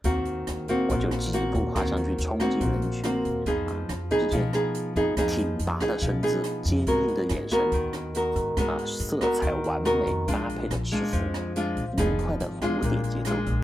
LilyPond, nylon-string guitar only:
\new Staff \with { instrumentName = "Nylon-string guitar" } { \time 4/4 \key ees \minor \tempo 4 = 141 << { <bes c' ges'>4. <bes c' ges'>4. <bes c' ges'>4 | <bes c' ges'>4. <bes c' ges'>4. <bes c' ges'>4 | <ces' ees' aes'>4 r8 <ces' ees' aes'>4 <ces' ees' aes'>4 <ces' ees' aes'>8 | <ces' ees' aes'>4. <ces' ees' aes'>4 <ces' ees' aes'>4. |
<ces' ges' bes'>4. <ces' ges' bes'>4. <ces' ges' bes'>4 | <ces' ges' bes'>4. <ces' ges' bes'>4. <ces' ges' bes'>4 | <aes d' f'>4 r8 <aes d' f'>4. <aes d' f'>8 r8 | <ces' ees' aes'>4 r8 <aes d' f'>4. <aes d' f'>4 | } \\ { ees2 bes,2 | ees2 bes,2 | f2 f2 | f2 f2 |
aes2 ees2 | aes2 ees2 | bes,2 f2 | f2 bes,2 | } >> }